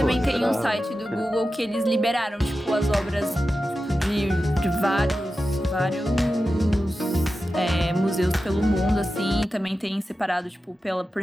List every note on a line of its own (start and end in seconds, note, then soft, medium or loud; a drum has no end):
0.00 0.22 D#3 medium
0.00 0.12 F#3 medium
0.00 0.22 F#3 medium
0.00 0.12 D#4 medium
0.00 0.20 D#4 medium
0.00 0.12 F4 medium
0.00 0.20 G#4 medium
0.00 0.13 A#4 medium
0.00 0.22 A#4 medium
0.00 0.26 F#5 loud
0.11 0.20 B1 medium
0.11 0.18 A#3 medium
0.11 closed hi-hat medium
0.11 shaker medium
0.24 0.68 F5 loud
0.24 kick loud
0.24 crash medium
0.66 0.80 D#5 loud
0.79 1.07 C#5 medium
1.06 1.34 F5 loud
1.33 1.76 D#5 loud
1.74 1.86 C#5 medium
1.87 2.25 C5 medium
2.40 2.57 C#2 loud
2.40 2.48 F3 medium
2.40 6.42 G#3 medium
2.40 2.59 C#4 medium
2.40 6.42 C#4 medium
2.40 2.60 F4 medium
2.40 2.60 G#4 loud
2.40 9.46 G#4 medium
2.40 kick loud
2.40 crash loud
2.55 closed hi-hat soft
2.55 shaker soft
2.67 3.05 C#4 loud
2.67 2.75 C#4 medium
2.67 3.05 F4 medium
2.67 3.05 G#4 loud
2.67 open hi-hat medium
2.67 shaker medium
2.82 2.90 C#2 loud
2.82 2.89 F4 medium
2.82 closed hi-hat medium
2.82 shaker medium
2.94 3.02 F5 loud
2.94 kick loud
2.94 clap loud
2.94 tambourine medium
2.94 shaker medium
3.09 3.17 D#2 medium
3.09 3.16 F4 medium
3.09 closed hi-hat medium
3.09 shaker medium
3.21 3.49 C#4 medium
3.21 3.29 C#4 medium
3.21 3.49 F4 medium
3.21 3.50 A#4 medium
3.21 3.28 D#5 medium
3.21 open hi-hat medium
3.21 shaker medium
3.36 3.44 C#2 medium
3.36 3.48 F5 loud
3.36 closed hi-hat medium
3.36 shaker medium
3.48 3.65 C#3 loud
3.48 3.56 F3 medium
3.48 3.99 F5 loud
3.48 kick loud
3.48 shaker medium
3.63 3.99 C#4 medium
3.63 3.99 F4 medium
3.63 3.99 A#4 medium
3.63 closed hi-hat medium
3.63 shaker medium
3.75 3.84 C#4 medium
3.75 open hi-hat medium
3.75 shaker medium
3.90 3.98 C#2 medium
3.90 3.97 F4 medium
3.90 closed hi-hat medium
3.90 shaker medium
4.02 4.10 F5 loud
4.02 kick loud
4.02 clap loud
4.02 tambourine loud
4.02 shaker medium
4.16 4.25 C#2 medium
4.16 4.45 C#4 medium
4.16 4.45 F4 medium
4.16 4.45 G#4 medium
4.16 closed hi-hat medium
4.16 shaker medium
4.30 4.39 D#2 medium
4.30 4.58 F#5 loud
4.30 open hi-hat medium
4.30 shaker medium
4.44 4.52 D2 medium
4.44 4.51 G#3 medium
4.44 closed hi-hat medium
4.44 shaker medium
4.56 4.65 F3 loud
4.56 4.76 C#4 medium
4.56 4.76 F4 medium
4.56 4.76 G#4 medium
4.56 5.00 F5 loud
4.56 kick loud
4.56 shaker medium
4.71 closed hi-hat medium
4.71 shaker medium
4.84 5.21 C#4 medium
4.84 4.92 C#4 medium
4.84 5.22 F4 medium
4.84 5.22 G#4 medium
4.84 open hi-hat medium
4.84 shaker medium
4.98 5.06 C#2 loud
4.98 5.05 F4 medium
4.98 5.13 C#5 medium
4.98 closed hi-hat medium
4.98 shaker medium
5.10 5.39 D#5 medium
5.10 5.18 F5 loud
5.10 kick loud
5.10 clap loud
5.10 tambourine medium
5.10 shaker medium
5.25 5.32 F4 medium
5.25 closed hi-hat medium
5.25 shaker medium
5.37 5.54 C#2 medium
5.37 5.45 C#4 medium
5.37 5.66 C#4 medium
5.37 5.66 F4 medium
5.37 5.66 A#4 medium
5.37 5.64 C#5 medium
5.37 open hi-hat medium
5.37 shaker medium
5.52 closed hi-hat medium
5.52 shaker medium
5.65 5.73 F3 medium
5.65 6.07 C#5 medium
5.65 kick loud
5.65 shaker medium
5.79 5.87 C#3 medium
5.79 6.16 C#4 medium
5.79 6.16 F4 medium
5.79 6.16 G#4 medium
5.79 closed hi-hat medium
5.79 shaker medium
5.92 6.00 C#4 medium
5.92 open hi-hat medium
5.92 shaker medium
6.05 6.14 C#2 loud
6.05 6.13 F4 medium
6.05 6.18 D#5 medium
6.05 closed hi-hat medium
6.05 shaker medium
6.19 6.28 C#3 loud
6.19 6.57 D#5 medium
6.19 6.26 F5 medium
6.19 kick loud
6.19 clap loud
6.19 tambourine medium
6.19 shaker medium
6.33 6.46 C#4 medium
6.33 6.45 F4 medium
6.33 6.45 A#4 medium
6.33 closed hi-hat medium
6.33 shaker medium
6.46 6.55 D#2 loud
6.46 8.87 D#3 medium
6.46 6.90 F#3 medium
6.46 8.87 F#3 medium
6.46 6.90 A#3 medium
6.46 8.87 D#4 medium
6.46 6.90 D#4 medium
6.46 6.90 F4 medium
6.46 8.87 A#4 medium
6.46 6.90 A#4 medium
6.46 open hi-hat medium
6.46 shaker medium
6.60 6.68 E2 medium
6.60 6.67 A#3 medium
6.60 closed hi-hat medium
6.60 shaker medium
6.73 6.89 D#2 loud
6.73 6.81 F#3 medium
6.73 kick loud
6.73 shaker medium
6.87 closed hi-hat soft
6.87 shaker soft
7.00 7.38 F#3 loud
7.00 7.38 A#3 medium
7.00 7.08 D#4 medium
7.00 7.38 D#4 medium
7.00 7.38 F4 medium
7.00 7.38 A#4 loud
7.00 open hi-hat medium
7.00 shaker medium
7.14 7.22 D#2 loud
7.14 7.21 F4 medium
7.14 closed hi-hat medium
7.14 shaker medium
7.27 7.35 F#4 medium
7.27 kick loud
7.27 clap loud
7.27 tambourine medium
7.27 shaker medium
7.41 7.49 F2 medium
7.41 7.48 F4 medium
7.41 closed hi-hat medium
7.41 shaker medium
7.54 7.82 F#3 medium
7.54 7.82 A#3 medium
7.54 7.62 D#4 medium
7.54 7.82 D#4 medium
7.54 7.82 F4 medium
7.54 7.82 C#5 medium
7.54 7.68 D#5 loud
7.54 open hi-hat medium
7.54 shaker medium
7.68 7.76 D#2 medium
7.68 7.80 F5 loud
7.68 clap medium
7.68 closed hi-hat medium
7.68 shaker medium
7.81 7.98 D#3 loud
7.81 7.89 F#3 medium
7.81 8.31 F5 loud
7.81 kick loud
7.81 shaker medium
7.95 8.32 F#3 medium
7.95 8.32 A#3 medium
7.95 8.32 D#4 medium
7.95 8.32 F4 medium
7.95 8.32 A#4 medium
7.95 closed hi-hat medium
7.95 shaker medium
8.08 8.16 D#4 medium
8.08 open hi-hat medium
8.08 shaker medium
8.22 8.30 D#2 medium
8.22 8.29 F4 medium
8.22 closed hi-hat medium
8.22 shaker medium
8.35 8.43 F#4 medium
8.35 kick loud
8.35 clap loud
8.35 tambourine medium
8.35 shaker medium
8.49 8.57 D#2 loud
8.49 8.77 F#3 medium
8.49 8.77 A#3 medium
8.49 8.77 D#4 medium
8.49 8.77 F4 medium
8.49 8.77 A#4 medium
8.49 closed hi-hat medium
8.49 shaker medium
8.62 8.71 C2 medium
8.62 9.18 F#5 loud
8.62 open hi-hat medium
8.62 shaker medium
8.76 8.84 B1 medium
8.76 8.83 A#3 medium
8.76 closed hi-hat medium
8.76 shaker medium
8.89 9.06 A#1 loud
8.89 8.97 F3 loud
8.89 9.46 A#3 medium
8.89 9.08 C#4 medium
8.89 9.46 C#4 medium
8.89 9.08 F4 medium
8.89 9.08 A#4 medium
8.89 kick loud
8.89 shaker medium
9.04 closed hi-hat medium
9.04 shaker medium
9.15 9.46 C#4 medium
9.15 9.24 C#4 medium
9.15 9.46 F4 medium
9.15 9.46 A#4 medium
9.15 9.43 F5 loud
9.15 open hi-hat medium
9.15 shaker medium
9.30 9.38 A#1 loud
9.30 9.37 F4 medium
9.30 closed hi-hat medium
9.30 shaker medium